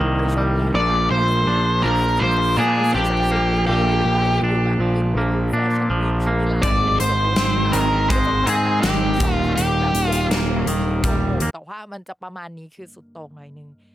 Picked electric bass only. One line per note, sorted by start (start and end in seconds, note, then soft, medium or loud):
0.01 0.70 C2 medium
0.74 1.08 A#1 medium
1.11 1.45 A#1 medium
1.47 1.81 A#1 medium
1.84 2.18 A#1 medium
2.21 2.55 A#1 medium
2.58 2.92 A#2 medium
2.95 3.64 A#1 medium
3.68 4.03 A#1 medium
4.05 4.39 A#1 medium
4.42 4.76 A#1 medium
4.79 5.13 A#1 medium
5.15 5.50 A#1 medium
5.53 5.87 A#2 medium
5.90 6.59 A#1 medium
6.63 6.97 G#1 medium
7.00 7.34 G#1 medium
7.37 7.71 G#1 medium
7.74 8.08 G#1 medium
8.11 8.44 G#1 medium
8.47 8.81 G#2 medium
8.84 9.18 G#1 medium
9.20 9.54 D#1 medium
9.58 9.91 D#1 medium
9.93 10.28 D#1 medium
10.30 10.64 D#1 medium
10.66 11.01 D#1 medium
11.04 11.38 D#1 medium
11.40 11.51 D#2 medium